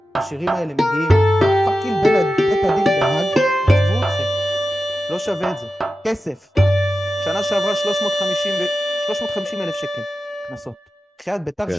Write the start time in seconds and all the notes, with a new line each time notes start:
0.15 darbuka tek
0.32 darbuka ka
0.47 darbuka tek
0.79 A#4
1.10 A4, darbuka dum
1.41 G4, darbuka tek
1.73 darbuka ka
1.89 darbuka ka
2.05 A4, darbuka ka
2.35 G4
2.69 darbuka tek
2.85 D5, darbuka ka
3.01 darbuka tek
3.33 C5
3.66 D5, darbuka dum
4.02 darbuka tek
4.19 darbuka ka
4.37 darbuka ka
4.54 darbuka ka
4.72 darbuka ka
4.90 darbuka ka
5.08 darbuka ka
5.26 darbuka ka
5.43 darbuka tek
5.62 darbuka ka
5.81 darbuka tek
6.57 D5, darbuka dum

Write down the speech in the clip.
השירים האלה מגיעים לפאקינג בית הדין בהאג, עזבו אתכם, לא שווה את זה. כסף, שנה שעברה 350, ו... 350 אלף שקל קנסות. חיית ביתר כן.